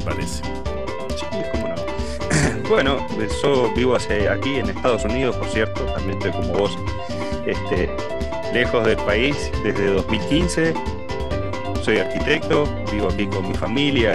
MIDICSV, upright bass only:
0, 0, Header, 1, 2, 480
1, 0, Start_track
1, 0, Key_signature, 0, "major"
1, 0, Tempo, 444444
1, 707, Time_signature, 4, 2, 24, 8
1, 15233, End_track
2, 0, Start_track
2, 0, Title_t, "Upright bass"
2, 0, Program_c, 0, 32
2, 0, Note_on_c, 0, 43, 94
2, 171, Note_off_c, 0, 43, 0
2, 230, Note_on_c, 0, 38, 86
2, 445, Note_off_c, 0, 38, 0
2, 467, Note_on_c, 0, 36, 78
2, 683, Note_off_c, 0, 36, 0
2, 711, Note_on_c, 0, 36, 93
2, 892, Note_off_c, 0, 36, 0
2, 1070, Note_on_c, 0, 36, 81
2, 1253, Note_off_c, 0, 36, 0
2, 1315, Note_on_c, 0, 40, 80
2, 1402, Note_off_c, 0, 40, 0
2, 1563, Note_on_c, 0, 40, 71
2, 1741, Note_off_c, 0, 40, 0
2, 1922, Note_on_c, 0, 36, 79
2, 2099, Note_off_c, 0, 36, 0
2, 2146, Note_on_c, 0, 36, 80
2, 2329, Note_off_c, 0, 36, 0
2, 2392, Note_on_c, 0, 40, 70
2, 2483, Note_off_c, 0, 40, 0
2, 2620, Note_on_c, 0, 48, 100
2, 2899, Note_off_c, 0, 48, 0
2, 2991, Note_on_c, 0, 36, 84
2, 3173, Note_off_c, 0, 36, 0
2, 3225, Note_on_c, 0, 40, 79
2, 3315, Note_off_c, 0, 40, 0
2, 3470, Note_on_c, 0, 36, 84
2, 3652, Note_off_c, 0, 36, 0
2, 3817, Note_on_c, 0, 36, 79
2, 3913, Note_off_c, 0, 36, 0
2, 4059, Note_on_c, 0, 43, 86
2, 4155, Note_off_c, 0, 43, 0
2, 4296, Note_on_c, 0, 48, 77
2, 4482, Note_off_c, 0, 48, 0
2, 4540, Note_on_c, 0, 31, 96
2, 4724, Note_off_c, 0, 31, 0
2, 4909, Note_on_c, 0, 31, 75
2, 5091, Note_off_c, 0, 31, 0
2, 5154, Note_on_c, 0, 36, 79
2, 5239, Note_off_c, 0, 36, 0
2, 5388, Note_on_c, 0, 36, 81
2, 5570, Note_off_c, 0, 36, 0
2, 5736, Note_on_c, 0, 31, 82
2, 5921, Note_off_c, 0, 31, 0
2, 5984, Note_on_c, 0, 31, 84
2, 6166, Note_off_c, 0, 31, 0
2, 6219, Note_on_c, 0, 36, 82
2, 6314, Note_off_c, 0, 36, 0
2, 6461, Note_on_c, 0, 43, 99
2, 6738, Note_off_c, 0, 43, 0
2, 6817, Note_on_c, 0, 31, 88
2, 7003, Note_off_c, 0, 31, 0
2, 7072, Note_on_c, 0, 36, 78
2, 7158, Note_off_c, 0, 36, 0
2, 7311, Note_on_c, 0, 31, 87
2, 7491, Note_off_c, 0, 31, 0
2, 7664, Note_on_c, 0, 31, 72
2, 7756, Note_off_c, 0, 31, 0
2, 7904, Note_on_c, 0, 38, 87
2, 7997, Note_off_c, 0, 38, 0
2, 8157, Note_on_c, 0, 43, 68
2, 8333, Note_off_c, 0, 43, 0
2, 8385, Note_on_c, 0, 36, 91
2, 8566, Note_off_c, 0, 36, 0
2, 8751, Note_on_c, 0, 36, 72
2, 8931, Note_off_c, 0, 36, 0
2, 8990, Note_on_c, 0, 40, 75
2, 9076, Note_off_c, 0, 40, 0
2, 9234, Note_on_c, 0, 40, 85
2, 9413, Note_off_c, 0, 40, 0
2, 9590, Note_on_c, 0, 36, 81
2, 9769, Note_off_c, 0, 36, 0
2, 9817, Note_on_c, 0, 36, 78
2, 10001, Note_off_c, 0, 36, 0
2, 10061, Note_on_c, 0, 40, 73
2, 10155, Note_off_c, 0, 40, 0
2, 10293, Note_on_c, 0, 48, 108
2, 10573, Note_off_c, 0, 48, 0
2, 10660, Note_on_c, 0, 36, 79
2, 10844, Note_off_c, 0, 36, 0
2, 10896, Note_on_c, 0, 40, 84
2, 10987, Note_off_c, 0, 40, 0
2, 11135, Note_on_c, 0, 36, 88
2, 11321, Note_off_c, 0, 36, 0
2, 11493, Note_on_c, 0, 36, 87
2, 11590, Note_off_c, 0, 36, 0
2, 11733, Note_on_c, 0, 43, 93
2, 11830, Note_off_c, 0, 43, 0
2, 11986, Note_on_c, 0, 48, 75
2, 12167, Note_off_c, 0, 48, 0
2, 12214, Note_on_c, 0, 31, 96
2, 12400, Note_off_c, 0, 31, 0
2, 12583, Note_on_c, 0, 31, 80
2, 12767, Note_off_c, 0, 31, 0
2, 12826, Note_on_c, 0, 36, 77
2, 12914, Note_off_c, 0, 36, 0
2, 13071, Note_on_c, 0, 36, 72
2, 13252, Note_off_c, 0, 36, 0
2, 13424, Note_on_c, 0, 31, 84
2, 13606, Note_off_c, 0, 31, 0
2, 13660, Note_on_c, 0, 31, 86
2, 13844, Note_off_c, 0, 31, 0
2, 13910, Note_on_c, 0, 36, 77
2, 14002, Note_off_c, 0, 36, 0
2, 14142, Note_on_c, 0, 43, 102
2, 14420, Note_off_c, 0, 43, 0
2, 14514, Note_on_c, 0, 31, 85
2, 14695, Note_off_c, 0, 31, 0
2, 14763, Note_on_c, 0, 36, 83
2, 14846, Note_off_c, 0, 36, 0
2, 15007, Note_on_c, 0, 31, 88
2, 15184, Note_off_c, 0, 31, 0
2, 15233, End_track
0, 0, End_of_file